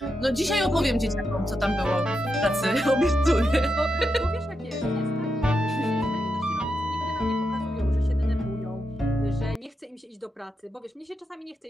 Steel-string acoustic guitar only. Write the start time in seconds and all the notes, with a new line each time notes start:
0.06 E2 G#3
0.46 D4
0.67 E2
1.06 G#3
1.25 E2
1.85 E2
2.24 B3
2.34 D4
2.42 E2 G#3
2.84 D4
3.01 E2
3.41 G#3
3.59 E2
4.21 E2
4.59 B3
4.71 D4
4.81 B2 D#3 A3 D#4 F#4
5.24 D#4
5.42 B2
5.83 A3
6.02 B2
6.61 B2
7.01 D#4
7.19 B2 A3
7.60 D#4
7.78 B2
8.22 A3
8.39 B2
8.99 C#3
9.41 D#3